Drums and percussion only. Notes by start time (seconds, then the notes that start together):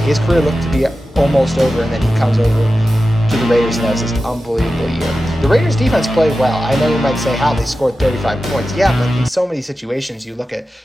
0.30 kick, open hi-hat
0.73 kick, open hi-hat
1.16 kick, open hi-hat
1.59 snare, open hi-hat
2.02 kick, open hi-hat
2.44 kick, open hi-hat
2.87 open hi-hat
3.31 snare, open hi-hat
3.73 open hi-hat
4.15 kick, open hi-hat
4.58 kick, open hi-hat
5.00 snare, open hi-hat
5.24 snare
5.44 kick, open hi-hat
5.87 kick, open hi-hat
6.30 snare, open hi-hat
6.72 snare, open hi-hat
7.15 open hi-hat
7.58 kick, open hi-hat
8.00 kick, open hi-hat
8.43 snare, open hi-hat
8.85 kick, open hi-hat